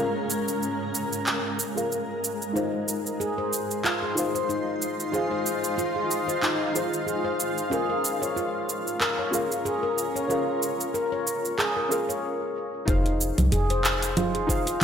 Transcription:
Already playing: ambient pad G#3 C#4 F4 A#4 F5, synth stab C#4 F4 G#4
0.00 synth stab A#4 F5
0.30 shaker
0.48 shaker
0.63 shaker
0.95 shaker
1.13 shaker
1.26 clap, shaker
1.59 shaker
1.75 synth stab C#4 F4 G#4 A#4 F5, shaker
1.92 shaker
2.24 shaker
2.42 shaker
2.53 synth stab D#4 F4 G#4 C5, handpan D#4, shaker
2.57 synth stab F5
2.74 ambient pad D#4 C6
2.88 shaker
2.94 ambient pad F4
3.06 shaker
3.20 handpan G#4, ambient pad F5, shaker
3.38 handpan C5
3.53 shaker
3.71 shaker
3.84 handpan F4, clap, shaker
4.02 handpan G#4
4.15 synth stab D#4 F4 G#4 C5, shaker
4.19 synth stab F5
4.35 handpan C5, shaker
4.49 handpan D#4, shaker
4.82 shaker
5.00 shaker
5.12 synth stab D#4 F4 G#4 C5 F5, handpan G#4, shaker
5.31 handpan C5
5.46 shaker
5.64 shaker
5.78 handpan F4, shaker
5.96 handpan G#4
6.11 shaker
6.28 handpan C5, shaker
6.42 handpan D#4, clap, shaker
6.73 synth stab D#4 F4 G#4 C5, shaker
6.77 synth stab F5
6.93 shaker
7.07 handpan G#4, shaker
7.24 handpan C5
7.40 shaker
7.58 shaker
7.70 synth stab C#4 F4 G#4 A#4 F5, handpan G#4, shaker
7.87 ambient pad C#4, handpan A#4
8.03 ambient pad A#4, shaker
8.22 handpan C#5, shaker
8.36 handpan F4, shaker
8.69 shaker
8.87 shaker
9.01 handpan A#4, clap, shaker
9.19 handpan C#5
9.31 synth stab C#4 F4 G#4 A#4 F5, shaker
9.52 shaker
9.65 handpan G#4, shaker
9.83 handpan A#4
9.98 shaker
10.16 handpan C#5, shaker
10.28 synth stab C#4 F4 G#4 A#4, handpan F4, shaker
10.32 synth stab F5
10.62 shaker
10.80 shaker
10.94 handpan A#4, shaker
11.12 handpan C#5
11.27 shaker
11.45 shaker
11.58 handpan G#4, clap, shaker
11.76 handpan A#4
11.89 synth stab C#4 F4 G#4 A#4 F5, shaker
12.09 handpan C#5, shaker
12.85 fm bass F1, synth stab D#4 F4 G#4 C5, handpan D#4, kick, closed hi-hat, shaker
12.90 synth stab F5
13.06 closed hi-hat
13.12 ambient pad D#4
13.21 shaker
13.38 fm bass C2, closed hi-hat, low conga, shaker
13.52 fm bass F1, handpan G#4, closed hi-hat, shaker
13.60 ambient pad C6
13.70 handpan C5, closed hi-hat
13.84 clap, shaker
14.03 closed hi-hat, shaker
14.17 handpan F4, closed hi-hat, low conga, shaker
14.35 handpan G#4, closed hi-hat
14.47 synth stab D#4 F4 G#4 C5, kick, shaker
14.51 synth stab F5
14.67 handpan C5, closed hi-hat, shaker

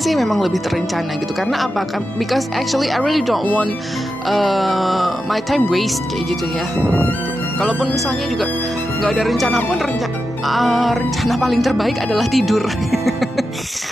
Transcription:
Already playing: cello E3
0.00 grand piano G#2, viola D4, violin B5
0.12 grand piano G#3, violin B5
0.25 grand piano D4
0.38 grand piano E4, violin C6
0.51 grand piano B4, violin B5
0.63 grand piano D5
0.75 grand piano E5, violin E5
0.88 grand piano B5
1.00 grand piano E5, violin G#5
1.13 grand piano D5
1.24 grand piano B4
1.38 grand piano E4
1.49 grand piano D4, violin F5
1.62 grand piano G#3
1.73 grand piano D4, violin D5
1.86 grand piano G#3
1.97 grand piano A2, cello E3, viola C4, violin E5
2.11 grand piano E3
2.23 grand piano C4, violin G5
2.35 grand piano E4
2.48 grand piano E5, violin B5
2.60 grand piano C5
2.72 grand piano E5, violin A5
2.85 grand piano E6
2.96 grand piano E5, violin C6
3.09 grand piano C5
3.20 grand piano E5, violin C6
3.34 grand piano E4
3.45 grand piano C4, violin E6
3.59 grand piano E3
3.70 grand piano C4, violin D6
3.84 grand piano E3
3.95 grand piano C2, violin C6
4.06 grand piano C3, violin C6
4.19 grand piano C4
4.32 grand piano E4, violin D6
4.43 grand piano E5, violin C6
4.56 grand piano C5
4.68 grand piano E5, violin G5
4.81 grand piano E6
4.93 grand piano E5, violin A5
5.05 grand piano C5
5.18 grand piano E5
5.31 grand piano E4
5.42 grand piano C4, violin B5
5.55 grand piano C3
5.67 grand piano C4, violin C6
5.79 grand piano C3
5.91 grand piano D2, cello F3, viola B3, violin B5
6.03 grand piano D3
6.16 grand piano B3, violin D6
6.29 grand piano F4
6.40 grand piano B4, violin F6
6.53 grand piano F4
6.65 grand piano F5, violin E6
6.78 grand piano B5
6.89 grand piano F5, violin F6
7.04 grand piano B4
7.14 grand piano F4, violin G6
7.28 grand piano B3
7.38 grand piano D3, violin F6
7.53 grand piano B3
7.63 grand piano D3, violin G6
7.77 grand piano B3
7.88 grand piano E2, cello E3, violin G#6
8.02 grand piano B2
8.13 grand piano B3, violin A6
8.27 grand piano E4
8.38 grand piano B4, violin G#6
8.52 grand piano E4
8.64 grand piano E5
8.76 grand piano B5, violin E6
8.87 grand piano D2, viola G#3, violin F6
9.01 grand piano D3
9.12 grand piano B3, violin E6
9.27 grand piano E4
9.37 grand piano G#4, violin D6
9.52 grand piano B4
9.62 grand piano E5, violin A5
9.77 grand piano G#5
9.87 grand piano C2, cello E3, viola A3, violin E5
10.03 grand piano C3
10.13 grand piano C4, violin G5
10.27 grand piano E4
10.37 cello E3, viola A3, grand piano A4, violin A5
10.52 grand piano C5
10.62 grand piano E5, violin G5
10.77 grand piano A5
10.87 grand piano D2, cello F3, viola B3, violin B5
11.01 grand piano D3
11.13 grand piano B3, viola C4, violin A5
11.26 grand piano F4
11.37 grand piano E2, cello E3, viola D4, violin G#5
11.50 grand piano B2
11.62 grand piano D4, violin G#5
11.75 grand piano E4
11.88 grand piano A2, cello E3, viola C4, violin G#5
12.02 grand piano E3
12.15 grand piano C4
12.27 grand piano E4
12.39 cello E3, viola C4, grand piano C5, violin A5
12.52 grand piano E4
12.64 cello F3, grand piano E5
12.77 grand piano C6
12.90 cello E3, grand piano E5
13.03 grand piano C5
13.16 cello C3, grand piano E4
13.29 grand piano C4
13.41 cello D3, grand piano E3
13.54 grand piano C4

